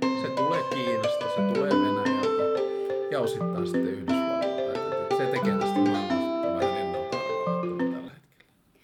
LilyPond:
<<
  \new Staff \with { instrumentName = "Balafon" } { \time 12/8 \key c \major \tempo 4. = 119 << { b'8 r8 d''4. r4 b'4 g'8 c'4~ | c'8 r8 d''4. r4 a'4 f'8 b'4~ | b'8 r8 d''4. r4 b'4 g'8 c''4~ | c''8 r8 d''4. r4 a'4 f'8 b'4 | } \\ { c'4 r8 c''4 c''8 r4 g4 d'4 | c'4 r8 c''4 c''8 r4 f4 c'4 | c'4 r8 c''4 c''8 r4 g4 d'4 | c'4 r8 c''4 c''8 r4 f4 c'4 | } >> }
  \new Staff \with { instrumentName = "Steel-string acoustic guitar" } { \time 12/8 \key c \major c''4 b'8 c''8 c''4 d''8 b'4 a'8 b'4 | c''8 a'4 g'2. r4. | e'4 g'4 a'4 g'8. b'16 a'8 g'8. g'16 f'8 | e'4. g'4. c''4. r4. | }
>>